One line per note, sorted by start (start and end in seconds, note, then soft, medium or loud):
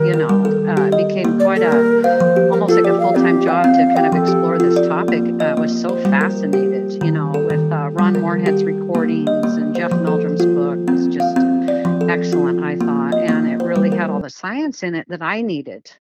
0.00 0.13 D#3 medium
0.00 0.58 A#4 loud
0.14 0.45 A#4 medium
0.29 0.61 G3 medium
0.45 0.93 A4 medium
0.77 1.09 G4 medium
0.92 1.40 D#5 medium
1.25 1.57 A#3 medium
1.40 1.46 D5 loud
1.56 2.05 A#4 loud
1.72 2.04 A#3 medium
2.04 2.52 C5 loud
2.04 2.36 F5 medium
2.20 2.52 F3 medium
2.36 2.84 G4 medium
2.53 2.59 A#4 medium
2.68 3.00 F4 medium
2.68 2.86 A4 loud
2.85 2.99 G4 medium
2.85 3.32 D5 medium
3.00 3.17 F5 medium
3.15 3.48 C4 medium
3.15 3.50 G4 medium
3.48 3.54 G5 medium
3.53 3.98 F5 medium
3.64 3.96 C4 medium
3.96 4.13 G4 medium
3.96 4.29 G5 medium
4.12 4.45 F3 medium
4.12 4.18 A#4 medium
4.17 4.89 A4 medium
4.28 4.76 G4 medium
4.60 4.92 F4 medium
4.76 5.25 D5 medium
5.08 5.41 A#3 medium
5.40 5.89 D#5 medium
5.57 5.89 A#3 medium
5.89 6.21 C5 medium
6.05 6.37 G3 medium
6.21 6.69 A#4 medium
6.53 6.85 G4 medium
7.01 7.34 D#3 medium
7.34 7.82 A4 medium
7.50 7.82 D#3 medium
7.99 8.31 G3 medium
8.15 8.63 A#4 medium
8.46 8.78 G4 medium
8.95 9.27 A#3 medium
9.27 9.75 D#5 medium
9.43 9.75 A#3 medium
9.75 10.07 C5 medium
9.91 10.23 F3 medium
10.07 10.55 A4 medium
10.40 10.72 F4 medium
10.88 11.20 C4 medium
11.20 11.68 F5 medium
11.36 11.68 C4 medium
11.68 12.00 D5 medium
11.85 12.16 F3 medium
12.01 12.48 A4 medium
12.33 12.64 F4 medium
12.81 13.12 A#3 medium
13.12 13.60 D#5 medium
13.28 13.60 A#3 medium
13.60 13.92 C5 medium
13.76 14.08 G3 medium
13.92 14.21 A#4 medium